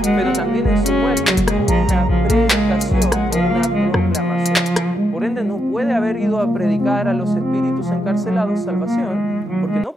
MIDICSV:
0, 0, Header, 1, 6, 480
1, 0, Start_track
1, 0, Tempo, 410959
1, 44, Time_signature, 4, 2, 24, 8
1, 11491, End_track
2, 0, Start_track
2, 0, Title_t, "Flute"
2, 0, Program_c, 0, 73
2, 46, Note_on_c, 0, 78, 102
2, 496, Note_off_c, 0, 78, 0
2, 1961, Note_on_c, 0, 82, 103
2, 2414, Note_off_c, 0, 82, 0
2, 2448, Note_on_c, 0, 77, 83
2, 3359, Note_off_c, 0, 77, 0
2, 3412, Note_on_c, 0, 80, 78
2, 3636, Note_off_c, 0, 80, 0
2, 3644, Note_on_c, 0, 78, 77
2, 3872, Note_off_c, 0, 78, 0
2, 3881, Note_on_c, 0, 77, 97
2, 4333, Note_off_c, 0, 77, 0
2, 11491, End_track
3, 0, Start_track
3, 0, Title_t, "Ambient pad"
3, 0, Program_c, 1, 92
3, 0, Note_on_c, 1, 49, 90
3, 0, Note_on_c, 1, 56, 81
3, 0, Note_on_c, 1, 58, 80
3, 0, Note_on_c, 1, 66, 96
3, 1926, Note_off_c, 1, 56, 0
3, 1926, Note_off_c, 1, 66, 0
3, 1964, Note_on_c, 1, 53, 80
3, 1965, Note_on_c, 1, 65, 99
3, 5757, Note_off_c, 1, 49, 0
3, 5758, Note_off_c, 1, 58, 0
3, 5766, Note_off_c, 1, 53, 0
3, 5766, Note_off_c, 1, 65, 0
3, 5804, Note_on_c, 1, 48, 88
3, 5804, Note_on_c, 1, 53, 79
3, 5804, Note_on_c, 1, 56, 80
3, 5804, Note_on_c, 1, 65, 92
3, 9606, Note_off_c, 1, 48, 0
3, 9606, Note_off_c, 1, 53, 0
3, 9606, Note_off_c, 1, 56, 0
3, 9645, Note_on_c, 1, 51, 86
3, 9645, Note_on_c, 1, 54, 80
3, 9645, Note_on_c, 1, 58, 76
3, 11491, Note_off_c, 1, 51, 0
3, 11491, Note_off_c, 1, 54, 0
3, 11491, Note_off_c, 1, 58, 0
3, 11491, Note_off_c, 1, 65, 0
3, 11491, End_track
4, 0, Start_track
4, 0, Title_t, "Cello"
4, 0, Program_c, 2, 42
4, 44, Note_on_c, 2, 56, 106
4, 238, Note_off_c, 2, 56, 0
4, 285, Note_on_c, 2, 60, 78
4, 479, Note_off_c, 2, 60, 0
4, 525, Note_on_c, 2, 58, 75
4, 719, Note_off_c, 2, 58, 0
4, 764, Note_on_c, 2, 56, 93
4, 959, Note_off_c, 2, 56, 0
4, 1004, Note_on_c, 2, 61, 98
4, 1455, Note_off_c, 2, 61, 0
4, 1484, Note_on_c, 2, 54, 86
4, 1679, Note_off_c, 2, 54, 0
4, 1725, Note_on_c, 2, 56, 84
4, 1919, Note_off_c, 2, 56, 0
4, 1965, Note_on_c, 2, 53, 99
4, 2159, Note_off_c, 2, 53, 0
4, 2204, Note_on_c, 2, 54, 86
4, 2398, Note_off_c, 2, 54, 0
4, 2445, Note_on_c, 2, 53, 86
4, 2639, Note_off_c, 2, 53, 0
4, 2685, Note_on_c, 2, 58, 92
4, 2879, Note_off_c, 2, 58, 0
4, 2925, Note_on_c, 2, 56, 93
4, 3376, Note_off_c, 2, 56, 0
4, 3405, Note_on_c, 2, 54, 82
4, 3599, Note_off_c, 2, 54, 0
4, 3645, Note_on_c, 2, 56, 81
4, 3839, Note_off_c, 2, 56, 0
4, 3884, Note_on_c, 2, 53, 104
4, 4079, Note_off_c, 2, 53, 0
4, 4125, Note_on_c, 2, 58, 89
4, 4319, Note_off_c, 2, 58, 0
4, 4364, Note_on_c, 2, 56, 88
4, 4559, Note_off_c, 2, 56, 0
4, 4604, Note_on_c, 2, 54, 81
4, 4799, Note_off_c, 2, 54, 0
4, 4843, Note_on_c, 2, 53, 101
4, 5757, Note_off_c, 2, 53, 0
4, 5803, Note_on_c, 2, 56, 94
4, 5998, Note_off_c, 2, 56, 0
4, 6044, Note_on_c, 2, 58, 81
4, 6239, Note_off_c, 2, 58, 0
4, 6284, Note_on_c, 2, 56, 75
4, 6478, Note_off_c, 2, 56, 0
4, 6524, Note_on_c, 2, 60, 86
4, 6718, Note_off_c, 2, 60, 0
4, 6764, Note_on_c, 2, 58, 87
4, 7215, Note_off_c, 2, 58, 0
4, 7244, Note_on_c, 2, 56, 83
4, 7438, Note_off_c, 2, 56, 0
4, 7483, Note_on_c, 2, 58, 81
4, 7678, Note_off_c, 2, 58, 0
4, 7724, Note_on_c, 2, 56, 94
4, 7918, Note_off_c, 2, 56, 0
4, 7964, Note_on_c, 2, 60, 75
4, 8159, Note_off_c, 2, 60, 0
4, 8203, Note_on_c, 2, 58, 69
4, 8398, Note_off_c, 2, 58, 0
4, 8444, Note_on_c, 2, 56, 83
4, 8639, Note_off_c, 2, 56, 0
4, 8685, Note_on_c, 2, 60, 92
4, 9136, Note_off_c, 2, 60, 0
4, 9165, Note_on_c, 2, 53, 82
4, 9359, Note_off_c, 2, 53, 0
4, 9405, Note_on_c, 2, 56, 80
4, 9599, Note_off_c, 2, 56, 0
4, 9644, Note_on_c, 2, 54, 96
4, 9839, Note_off_c, 2, 54, 0
4, 9884, Note_on_c, 2, 56, 77
4, 10079, Note_off_c, 2, 56, 0
4, 10124, Note_on_c, 2, 54, 81
4, 10318, Note_off_c, 2, 54, 0
4, 10364, Note_on_c, 2, 58, 87
4, 10559, Note_off_c, 2, 58, 0
4, 10604, Note_on_c, 2, 56, 82
4, 11055, Note_off_c, 2, 56, 0
4, 11084, Note_on_c, 2, 54, 83
4, 11279, Note_off_c, 2, 54, 0
4, 11326, Note_on_c, 2, 56, 83
4, 11491, Note_off_c, 2, 56, 0
4, 11491, End_track
5, 0, Start_track
5, 0, Title_t, "808-style bass"
5, 0, Program_c, 3, 38
5, 0, Note_on_c, 3, 30, 109
5, 164, Note_on_c, 3, 32, 98
5, 182, Note_off_c, 3, 30, 0
5, 463, Note_on_c, 3, 30, 98
5, 481, Note_off_c, 3, 32, 0
5, 749, Note_off_c, 3, 30, 0
5, 763, Note_on_c, 3, 30, 108
5, 1364, Note_on_c, 3, 42, 104
5, 1382, Note_off_c, 3, 30, 0
5, 1483, Note_on_c, 3, 30, 104
5, 1501, Note_off_c, 3, 42, 0
5, 1598, Note_off_c, 3, 30, 0
5, 1604, Note_on_c, 3, 30, 108
5, 1844, Note_on_c, 3, 49, 96
5, 1861, Note_off_c, 3, 30, 0
5, 1958, Note_off_c, 3, 49, 0
5, 1963, Note_on_c, 3, 34, 116
5, 2194, Note_off_c, 3, 34, 0
5, 2203, Note_on_c, 3, 34, 104
5, 2434, Note_off_c, 3, 34, 0
5, 2444, Note_on_c, 3, 34, 109
5, 2674, Note_off_c, 3, 34, 0
5, 2683, Note_on_c, 3, 34, 109
5, 3375, Note_off_c, 3, 34, 0
5, 3404, Note_on_c, 3, 34, 112
5, 4557, Note_off_c, 3, 34, 0
5, 4603, Note_on_c, 3, 41, 105
5, 4834, Note_off_c, 3, 41, 0
5, 11491, End_track
6, 0, Start_track
6, 0, Title_t, "Drums"
6, 44, Note_on_c, 9, 42, 80
6, 161, Note_off_c, 9, 42, 0
6, 405, Note_on_c, 9, 42, 79
6, 522, Note_off_c, 9, 42, 0
6, 1004, Note_on_c, 9, 42, 84
6, 1121, Note_off_c, 9, 42, 0
6, 1365, Note_on_c, 9, 42, 95
6, 1482, Note_off_c, 9, 42, 0
6, 1485, Note_on_c, 9, 39, 108
6, 1601, Note_off_c, 9, 39, 0
6, 1604, Note_on_c, 9, 42, 86
6, 1721, Note_off_c, 9, 42, 0
6, 1724, Note_on_c, 9, 37, 94
6, 1726, Note_on_c, 9, 42, 74
6, 1840, Note_off_c, 9, 37, 0
6, 1843, Note_off_c, 9, 42, 0
6, 1964, Note_on_c, 9, 42, 79
6, 2080, Note_off_c, 9, 42, 0
6, 2205, Note_on_c, 9, 42, 69
6, 2322, Note_off_c, 9, 42, 0
6, 2684, Note_on_c, 9, 42, 81
6, 2801, Note_off_c, 9, 42, 0
6, 2923, Note_on_c, 9, 39, 121
6, 2923, Note_on_c, 9, 42, 85
6, 3039, Note_off_c, 9, 39, 0
6, 3040, Note_off_c, 9, 42, 0
6, 3285, Note_on_c, 9, 42, 93
6, 3402, Note_off_c, 9, 42, 0
6, 3524, Note_on_c, 9, 42, 90
6, 3641, Note_off_c, 9, 42, 0
6, 3643, Note_on_c, 9, 37, 94
6, 3646, Note_on_c, 9, 42, 75
6, 3760, Note_off_c, 9, 37, 0
6, 3763, Note_off_c, 9, 42, 0
6, 3884, Note_on_c, 9, 42, 78
6, 4000, Note_off_c, 9, 42, 0
6, 4244, Note_on_c, 9, 42, 78
6, 4361, Note_off_c, 9, 42, 0
6, 4604, Note_on_c, 9, 37, 86
6, 4720, Note_off_c, 9, 37, 0
6, 4843, Note_on_c, 9, 42, 82
6, 4960, Note_off_c, 9, 42, 0
6, 5205, Note_on_c, 9, 42, 95
6, 5322, Note_off_c, 9, 42, 0
6, 5324, Note_on_c, 9, 39, 107
6, 5441, Note_off_c, 9, 39, 0
6, 5444, Note_on_c, 9, 42, 52
6, 5560, Note_off_c, 9, 42, 0
6, 5563, Note_on_c, 9, 37, 94
6, 5564, Note_on_c, 9, 42, 88
6, 5680, Note_off_c, 9, 37, 0
6, 5680, Note_off_c, 9, 42, 0
6, 11491, End_track
0, 0, End_of_file